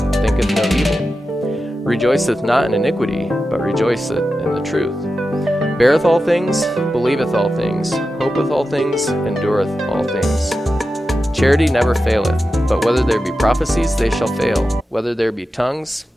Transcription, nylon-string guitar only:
Already playing: G2 G3 D4
0.13 D4
0.42 G3
0.71 B3
1.00 D3 D4
1.28 A3
1.57 D4
1.86 A3
2.15 E3
2.44 B3
2.73 G3
3.01 B3
3.30 C3 E4
3.59 D4
3.88 E4
4.17 D4
4.46 G2
4.75 B3
5.04 G3
5.32 B3
5.61 D3 D4
5.90 A3
6.19 D4
6.48 G3
6.62 A3
6.77 E3
7.05 B3
7.34 G3
7.63 B3
7.92 C3 E4
8.21 D4
8.50 E4
8.79 D4
9.07 G2
9.36 B3
9.65 G3
9.94 B3
10.23 D3 D4
10.52 A3
10.80 D4
11.09 A3
11.38 E3
11.67 B3
11.96 G3
12.25 F#4
12.53 C3 E4
12.82 D4
13.11 E4
13.40 D4
13.69 G2
13.98 B3
14.27 G3
14.55 D4

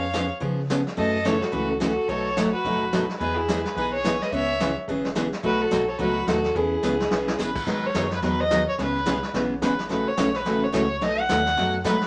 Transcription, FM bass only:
Already playing: F2
0.41 C#3
0.98 F#2
1.53 C#2
2.09 B1
2.65 F#1
3.20 E2
3.76 B1
4.32 C#2
4.88 G#1
5.44 B1
5.72 B1
5.99 C#2
6.27 D#2
6.55 E2
6.83 C#2
7.12 B1
7.39 A1
7.67 G#2
7.95 F#2
8.22 E2
8.51 D#2
8.68 D#2
8.78 C#2
9.06 C2
9.24 C2
9.34 B1
9.62 G#1
9.90 A1
10.07 A1
10.18 B1
10.46 A1
10.74 C#2
11.01 B1
11.29 D#2
11.57 F#2
11.85 G#2

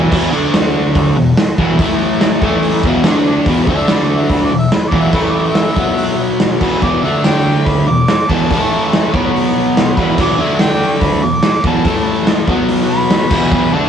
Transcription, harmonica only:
3.76 E5
3.91 B4
4.04 D5
4.18 E5
4.31 B4
4.45 D5
4.58 E5
4.73 B4
4.88 D5
5.02 E5
5.17 B4
5.30 D5
5.46 E5
6.63 B4
6.83 D5
7.03 E5
7.24 G5
7.66 B5
7.88 D6
8.30 A5
9.96 B4
10.20 D5
10.40 E5
10.60 G5
11.02 B5
11.24 D6
11.67 A5
12.90 B5
13.73 A5

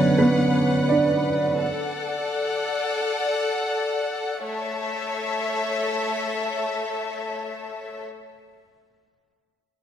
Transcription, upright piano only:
Already playing: D3 F#3 B3 C#4 D4 C#5 D5
0.18 B3 B4
0.89 D4 D5

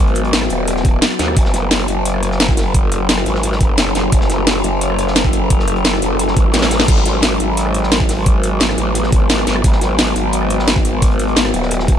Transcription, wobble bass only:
Already playing: G#1
0.50 D#1
1.19 D#2
1.37 F#1
1.88 F#1
3.26 G#1
3.61 F#1
3.95 F#1
4.12 F#1
4.64 F#1
6.02 F#1
6.37 G#1
6.54 A1
6.88 G#1
7.40 G#1
8.78 A1
9.12 G#1
9.47 G#1
9.64 G#1
10.16 G#1
11.54 D#1

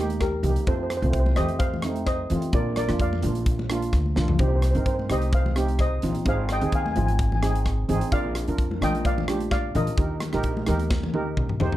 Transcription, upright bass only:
Already playing: D#2
0.43 C2
0.67 F2
1.02 C2
1.38 F2
2.31 F2
2.53 A#1
2.89 F2
3.24 A#1
3.93 D2
4.17 C2
4.39 C2
4.75 G2
5.10 C2
6.03 A#1
6.25 G#1
6.62 D#2
6.97 G#1
7.89 G#1
8.12 A#1
8.48 F2
8.81 A#1
9.75 A#1
9.97 D#2
10.34 A#1
10.68 D#2
11.60 D#2

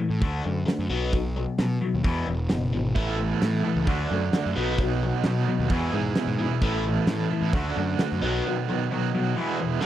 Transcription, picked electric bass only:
0.10 A2
0.22 D2
0.46 F#2
0.79 F#2
0.90 B1
1.59 B2
1.94 D#2
2.04 E2
2.28 E1
2.51 F#1
2.74 G#1
2.96 A1
3.42 A2
3.76 C#2
3.87 D2
4.11 F#2
4.46 F#2
4.57 B1
5.25 B2
5.59 D#2
5.70 E2
5.93 G#2
6.27 G#2
6.62 A1
7.07 A2
7.42 A2
7.53 D2
7.77 F#2
8.12 F#2
8.23 B1

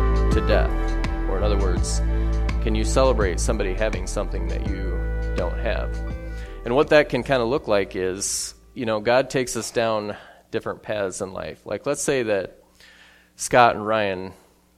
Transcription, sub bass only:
Already playing: A1
0.68 E1
1.41 A1
1.77 A1
3.58 E1
4.30 A1
4.66 A1
6.47 E1
7.19 A1
7.55 A1
9.36 E1
10.08 E1

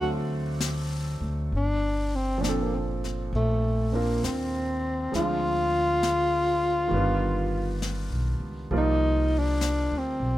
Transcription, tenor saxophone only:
1.56 D4
2.15 C4
2.41 D4
2.49 C4
2.63 A#3
2.75 C4
3.36 A3
3.95 A#3
4.24 C4
5.15 F4
8.77 D#4
9.39 D4
9.98 C4

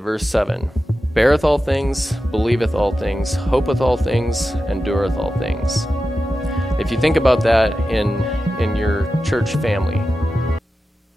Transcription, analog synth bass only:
0.21 B1
0.35 B1
0.48 B2
0.62 D#2
0.76 D#2
0.89 A#2
1.03 D#2
1.16 B1
1.30 D#2
1.43 B1
1.57 B1
1.70 F#2
1.84 B1
1.97 B1
2.11 B2
2.24 D#2
2.38 D#2
2.51 A#2
2.65 D#2
2.78 B1
2.92 D#2
3.05 B1
3.19 B1
3.32 F#2
3.46 B1
3.59 B1
3.73 B2
3.86 D#2
4.00 D#2
4.13 A#2
4.27 D#2
4.40 B1
4.54 D#2
4.68 B1
4.81 B1
4.95 F#2
5.08 B1
5.22 B1
5.35 B2
5.49 D#2
5.62 D#2
5.76 A#2
5.89 D#2
6.03 B1
6.16 D#2
6.30 B1
6.43 B1
6.57 F#2
6.70 B1
6.84 B1
6.97 B2
7.11 D#2
7.24 D#2
7.38 A#2
7.51 D#2
7.65 B1
7.78 D#2
7.92 B1
8.05 B2
8.19 A#2
8.32 B1
8.46 F#3
8.60 F#2
8.73 B1
8.86 E2
9.00 E2
9.13 E3
9.27 G#2
9.40 A#2
9.54 D#3
9.67 G#2
9.81 E2
9.95 G#2
10.08 E2
10.22 E2
10.35 B2
10.48 E2

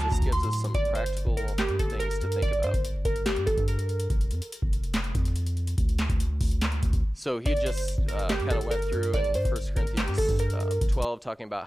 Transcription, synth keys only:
0.12 A#5
0.32 C6
0.75 D5
0.95 C5
1.37 A#4
1.59 G4
1.79 A4
2.00 A#4
2.42 D5
2.64 C5
3.05 A#4
3.26 G4
3.46 A4
3.68 A#4
7.46 D5
7.67 C5
8.08 A#4
8.30 G4
8.51 A4
8.71 A#4
9.14 D5
9.35 C5
9.77 A#4
9.97 G4
10.18 A4
10.40 A#4

